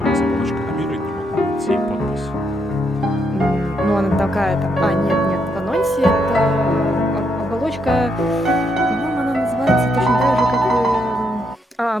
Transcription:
<<
  \new Staff \with { instrumentName = "Grand piano" } { \time 3/4 \key ees \mixolydian \tempo 4 = 93 << { des'2 f'8 f'8~ | f'2 r4 | \key fis \dorian r4 cis''8 cis''4 b'8 | cis''8 e''2 r8 |
r4 fis''8 fis''4 e''8 | fis''8 a''32 b''32 a''32 b''32 a''32 b''32 a''32 b''32 a''32 b''32 a''32 b''32 a''8 r8 | } \\ { <g bes>2 r8 aes8~ | aes2 r4 | r2. | a'8 a'2 r8 |
r2. | dis''4. r4. | } >> }
  \new Staff \with { instrumentName = "Grand piano" } { \clef bass \time 3/4 \key ees \mixolydian ees,8 bes,8 ees8 g'8 ees8 bes8 | des,8 aes,8 des8 <aes, g''>8 <des, f''>8 <aes, des''>8 | \key fis \dorian <fis,, fis,>8 cis8 e8 a4. | <fis,, fis,>8 cis8 e8 a4. |
<a,, a,>8 e8 cis'8 e'4. | <b,, b,>8 fis8 dis'8 fis'4. | }
>>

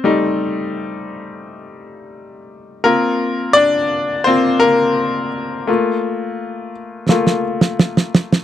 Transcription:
<<
  \new Staff \with { instrumentName = "Grand piano" } { \time 4/4 \key bes \major \tempo 4 = 85 r1 | bes'4 <d' d''>4 c''8 <bes bes'>4 r8 | r1 | }
  \new Staff \with { instrumentName = "Grand piano" } { \time 4/4 \key bes \major <g a ees'>1 | <bes c' f'>2 <bes c' f'>8 r4. | <a bes f'>4. r8 <a bes f'>8 r4. | }
  \new DrumStaff \with { instrumentName = "Drums" } \drummode { \time 4/4 r4 r4 r4 r4 | r4 r4 r4 r4 | r4 r4 sn16 sn8 sn16 sn16 sn16 sn16 sn16 | }
>>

